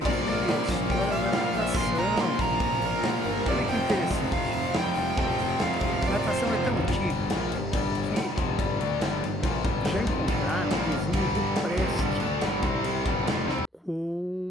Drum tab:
CC |x---------------|----------------|----------------|----------------|
HH |--o-o-o-o-o-o-o-|o-o-o-o-o-o-o-o-|o-o-o-o-o-o-o-o-|o-o-o-o-o-o-----|
SD |-o--o-------o--o|----o-------o--o|----o-------o---|----o-------o---|
T1 |----------------|----------------|----------------|-------------o--|
T2 |----------------|----------------|----------------|--------------o-|
FT |----------------|----------------|----------------|---------------o|
BD |o-----o-o-------|o-----o-o-------|o-----o-o-------|o-----o-o-------|

CC |x-x-x-x-x-x-x-x-|x-x-x-x-x-x-x-x-|x-x-x-x-x-x-x-x-|x-x-x-x-x-x-x---|
HH |----------------|----------------|----------------|----------------|
SD |----o-------oo--|----o-------o---|----o-------oo--|----o-------o-o-|
T1 |----------------|----------------|----------------|----------------|
T2 |----------------|----------------|----------------|----------------|
FT |----------------|----------------|----------------|---------------o|
BD |o-------o-----o-|o-------o-o---o-|o-------o-----o-|o-----o---o-----|